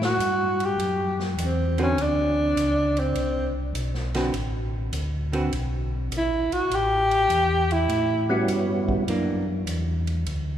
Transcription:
Already playing: tonewheel organ A2
0.02 tenor saxophone F#4, snare
0.19 tonewheel organ G2, hi-hat pedal, ride
0.60 ride
0.65 tenor saxophone G4
0.78 tonewheel organ F#2, ride
1.20 snare
1.37 tonewheel organ E2, hi-hat pedal, ride
1.45 tenor saxophone C4
1.78 hollow-body jazz guitar D3 C4 F#4 B4, ride
1.83 tenor saxophone C#4
1.97 tonewheel organ D2, ride
2.03 tenor saxophone D4
2.56 tonewheel organ C#2, hi-hat pedal, ride
2.97 tenor saxophone C4, ride
3.15 tonewheel organ C2, ride
3.74 tonewheel organ B1, hi-hat pedal, ride
3.94 snare
4.14 hollow-body jazz guitar D3 C4 F#4 B4, snare, ride
4.33 tonewheel organ A1, ride
4.93 tonewheel organ D2, hi-hat pedal, ride
5.32 hollow-body jazz guitar D3 C4 F#4 B4, ride
5.52 tonewheel organ B1, ride
6.10 tonewheel organ A#1, hi-hat pedal, ride
6.18 tenor saxophone E4
6.51 tonewheel organ A#1, tenor saxophone F#4, ride
6.70 tonewheel organ A1, ride
6.74 tenor saxophone G4
7.11 ride
7.30 tonewheel organ E2, hi-hat pedal, ride
7.71 tenor saxophone E4, ride
7.89 tonewheel organ A2, ride
8.29 tonewheel organ G3 B3 C#4 E4 F#4, hollow-body jazz guitar G3 C#4 F#4
8.48 tonewheel organ G2, hi-hat pedal, ride
8.89 kick
9.08 tonewheel organ F#2, hollow-body jazz guitar E3 A#3 D4, ride
9.67 tonewheel organ E2, hi-hat pedal, ride
10.07 ride
10.26 tonewheel organ D2, ride

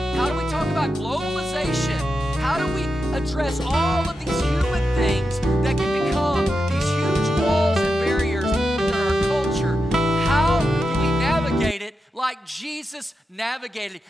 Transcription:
Already playing: upright bass B1, bass clarinet F#3, tenor saxophone F#4
0.13 grand piano D#3 G#3 C#4 F#4, open hi-hat
0.26 bass clarinet E3, closed hi-hat
0.30 tenor saxophone E4
0.48 bass clarinet D#3, tenor saxophone D#4, open hi-hat
0.60 upright bass G#1, grand piano D3 G3 C4 F4, open hi-hat
0.82 grand piano D#3 G#3 C#4 F#4
0.95 closed hi-hat
1.17 bass clarinet F#3, tenor saxophone F#4, open hi-hat
1.30 open hi-hat
1.64 upright bass B1, bass clarinet D#3, grand piano F#3 B3 E4 A4, tenor saxophone D#4, open hi-hat
1.99 bass clarinet C#3, tenor saxophone C#4, closed hi-hat
2.20 open hi-hat
2.33 bass clarinet D#3, tenor saxophone D#4, closed hi-hat
2.54 grand piano D#3 G#3 C#4 F#4, bass clarinet D#3, tenor saxophone D#4, muted upright bass stroke, open hi-hat
2.67 upright bass B1, open hi-hat
3.01 grand piano D#3 G#3 C#4 F#4, open hi-hat
3.36 grand piano D#3 C#4 G#4 A4
3.47 snare
3.60 snare
3.70 upright bass E2, bass clarinet E3, tenor saxophone E4, kick, crash
3.92 kick
4.05 upright bass D2, hi-hat pedal, ride
4.16 upright bass B1
4.26 upright bass G1, bass clarinet E3, grand piano G3 C4 F4 B4, tenor saxophone E4, snare, ride
4.39 upright bass C2, bass clarinet D3, tenor saxophone D4, hi-hat pedal, ride
4.61 bass clarinet B2, tenor saxophone B3, kick, crash
4.74 upright bass B1
4.96 grand piano E3 A3 D4 G4
5.08 upright bass G1, hi-hat pedal, ride
5.31 ride
5.43 upright bass B1, grand piano E3 A3 D4 G4, ride
5.65 snare
5.78 upright bass D2, bass clarinet G3, tenor saxophone G4, ride
6.00 grand piano D3 G3 C4 F4
6.12 upright bass E2, snare, hi-hat pedal, ride
6.33 bass clarinet G3, tenor saxophone G4, kick, ride
6.46 upright bass F2, bass clarinet F3, tenor saxophone F4, hi-hat pedal, ride
6.68 bass clarinet D3, tenor saxophone D4, ride
6.80 upright bass G2, ride
7.02 grand piano E3 A3 D4 G4
7.15 upright bass A2, hi-hat pedal, ride
7.36 grand piano E3 A3 D4 F4, bass clarinet A3, tenor saxophone A4, muted upright bass stroke, kick, crash
7.49 upright bass F2
7.75 bass clarinet G3, tenor saxophone G4
7.83 upright bass E2, ride
8.06 grand piano A3 D4 E4 G4, snare
8.17 upright bass D#2, hi-hat pedal, ride
8.41 bass clarinet A3, tenor saxophone A4, ride
8.52 upright bass D2, tenor saxophone B4, hi-hat pedal, ride
8.56 bass clarinet B3
8.78 bass clarinet G3, tenor saxophone G4
8.87 upright bass E2, bass clarinet G3, ride
8.92 tenor saxophone G4
9.09 kick, ride
9.21 upright bass C2, hi-hat pedal, ride
9.44 grand piano E3 A3 D4 G4, ride
9.56 upright bass B1, ride
9.91 upright bass A1, grand piano E3 A3 D4 G4, bass clarinet E3, tenor saxophone E4, ride
10.25 upright bass G1, grand piano E3 A3 D4 E4, hi-hat pedal, ride
10.46 bass clarinet E3, tenor saxophone E4, kick, ride
10.57 upright bass B1, bass clarinet D3, grand piano E3 A3 D4 G4, tenor saxophone D4, hi-hat pedal, ride
10.79 bass clarinet E3, tenor saxophone E4, muted upright bass stroke, ride
10.94 upright bass C2, grand piano E3 A3 D4 G4, ride
11.28 upright bass D2, high tom
11.50 grand piano E3 A3 D4 G4, high tom
11.63 upright bass E2, floor tom, hi-hat pedal

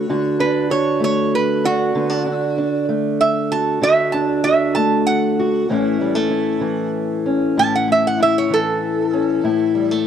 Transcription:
Already playing: steel-string acoustic guitar A3 D4, resonator guitar played with a steel bar C#5
0.09 steel-string acoustic guitar D3 F#4
0.40 steel-string acoustic guitar D4, resonator guitar played with a steel bar B4
0.70 steel-string acoustic guitar F#4, resonator guitar played with a steel bar C#5
1.00 steel-string acoustic guitar A3, resonator guitar played with a steel bar C#5
1.35 resonator guitar played with a steel bar B4
1.64 steel-string acoustic guitar D4, resonator guitar played with a steel bar F#4
1.95 steel-string acoustic guitar D3 B3
2.10 steel-string acoustic guitar D4
2.26 steel-string acoustic guitar D4
2.58 steel-string acoustic guitar D4
2.89 steel-string acoustic guitar A3
3.21 resonator guitar played with a steel bar E5
3.52 steel-string acoustic guitar F#4, resonator guitar played with a steel bar A5
3.82 steel-string acoustic guitar D3 F#4, resonator guitar played with a steel bar E5
4.12 steel-string acoustic guitar D4, resonator guitar played with a steel bar A5
4.44 steel-string acoustic guitar F#4, resonator guitar played with a steel bar E5
4.75 steel-string acoustic guitar A3, resonator guitar played with a steel bar A5
5.07 resonator guitar played with a steel bar F#5
5.39 steel-string acoustic guitar F#4
5.69 steel-string acoustic guitar A2 E3 A3 C#4 E4
6.01 steel-string acoustic guitar G3
6.15 steel-string acoustic guitar A3
6.30 steel-string acoustic guitar E4
6.61 steel-string acoustic guitar E3
7.26 steel-string acoustic guitar C#4
7.57 steel-string acoustic guitar A2 E4, resonator guitar played with a steel bar A5
7.75 resonator guitar played with a steel bar F#5
7.88 steel-string acoustic guitar A3
7.92 resonator guitar played with a steel bar E5
8.07 resonator guitar played with a steel bar F#5
8.20 steel-string acoustic guitar E4, resonator guitar played with a steel bar E5
8.38 resonator guitar played with a steel bar C#5
8.50 steel-string acoustic guitar E3, resonator guitar played with a steel bar A4
9.13 steel-string acoustic guitar C#4
9.44 steel-string acoustic guitar A2 E4
9.75 steel-string acoustic guitar G3
9.91 steel-string acoustic guitar A3

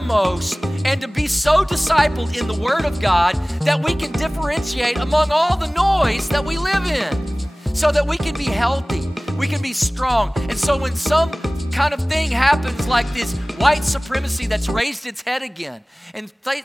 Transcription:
Already playing: analog synth bass D#2
0.09 shaker
0.24 analog synth bass F2, synth pluck F3 C4 D#4 G4, kick, cross-stick, shaker
0.36 shaker
0.52 cross-stick
0.63 analog synth bass G2, synth pluck F3 C4 D#4 G4, cross-stick, shaker
0.78 shaker
0.90 shaker
1.17 analog synth bass A#1, kick, shaker
1.32 shaker
1.44 analog synth bass G1, shaker
1.71 analog synth bass F1, synth pluck F3 C4 D#4 G4, kick, shaker
1.87 cross-stick, shaker
1.98 analog synth bass D#2, synth pluck F3 C4 D#4 G4, kick, cross-stick, shaker
2.26 shaker
2.40 analog synth bass D2, synth pluck F3 C4 D#4 G4, cross-stick, shaker
2.52 shaker
2.68 cross-stick
2.79 analog synth bass D#2, synth pluck F3 C4 D#4 G4, kick, cross-stick, shaker
2.94 shaker
3.06 kick, shaker
3.33 analog synth bass F2, kick, shaker
3.48 analog synth bass D#2, shaker
3.60 analog synth bass D#3, shaker
3.87 analog synth bass D#2, synth pluck F3 C4 D#4 G4, kick, shaker
4.03 cross-stick, shaker
4.14 analog synth bass G1, synth pluck F3 A#3 D4 G4, kick, cross-stick, shaker
4.42 shaker
4.57 analog synth bass A#1, synth pluck F3 A#3 D4 G4, kick, cross-stick, shaker
4.68 shaker
4.84 cross-stick
4.95 analog synth bass C2, synth pluck F3 A#3 D4 G4, cross-stick, shaker
5.10 shaker
5.23 shaker
5.50 analog synth bass D2, kick, shaker
5.65 shaker
5.77 analog synth bass A#1, shaker
6.03 analog synth bass G1, synth pluck F3 A#3 D4 G4, kick, shaker
6.19 cross-stick, shaker
6.30 analog synth bass G1, synth pluck F3 A#3 D4 G4, kick, cross-stick, shaker
6.58 shaker
6.73 analog synth bass A#1, synth pluck F3 A#3 D4 G4, cross-stick, shaker
6.85 shaker
7.01 cross-stick
7.11 analog synth bass C2, synth pluck F3 A#3 D4 G4, kick, cross-stick, shaker
7.27 shaker
7.39 shaker
7.66 analog synth bass D2, kick, shaker
7.81 shaker
7.93 analog synth bass A#1, shaker
8.19 analog synth bass G1, synth pluck F3 A#3 D4 G4, kick, shaker
8.35 cross-stick, shaker
8.46 analog synth bass D#2, synth pluck F3 C4 D#4 G4, kick, cross-stick, shaker
8.74 shaker
8.89 analog synth bass F2, synth pluck F3 C4 D#4 G4, kick, cross-stick, shaker
9.01 shaker
9.17 cross-stick
9.28 analog synth bass G2, synth pluck F3 C4 D#4 G4, cross-stick, shaker
9.43 shaker
9.55 shaker
9.82 analog synth bass A#1, kick, shaker
9.97 shaker
10.09 analog synth bass G1, shaker
10.36 analog synth bass F1, synth pluck F3 C4 D#4 G4, kick, shaker
10.52 cross-stick, shaker
10.63 analog synth bass D#2, synth pluck F3 C4 D#4 G4, kick, cross-stick, shaker
10.90 shaker
11.05 analog synth bass D2, synth pluck F3 C4 D#4 G4, cross-stick, shaker
11.17 shaker
11.33 cross-stick
11.44 analog synth bass D#2, synth pluck F3 C4 D#4 G4, kick, cross-stick, shaker
11.59 shaker
11.71 shaker
11.98 analog synth bass F2, shaker
12.13 analog synth bass D2, shaker
12.25 analog synth bass C2, shaker
12.52 analog synth bass D2, synth pluck F3 C4 D#4 G4, shaker
12.68 cross-stick, shaker
12.79 analog synth bass G1, synth pluck F3 A#3 D4 G4, kick, cross-stick, crash, shaker
12.95 shaker
13.07 shaker
13.22 analog synth bass A#1, synth pluck F3 A#3 D4 G4, cross-stick, shaker
13.33 kick, shaker
13.49 cross-stick, shaker
13.60 analog synth bass C2, synth pluck F3 A#3 D4 G4, kick, cross-stick, shaker
13.75 shaker
13.88 kick, shaker
14.02 shaker
14.14 analog synth bass D2, cross-stick, shaker
14.29 shaker
14.41 analog synth bass A#1, shaker
14.57 shaker
14.68 analog synth bass G1, synth pluck F3 A#3 D4 G4, shaker

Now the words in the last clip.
most and to be so discipled in the Word of God that we can differentiate among all the noise that we live in so that we can be healthy, we can be strong. And so when some kind of thing happens like this white supremacy that's raised its head again, and th-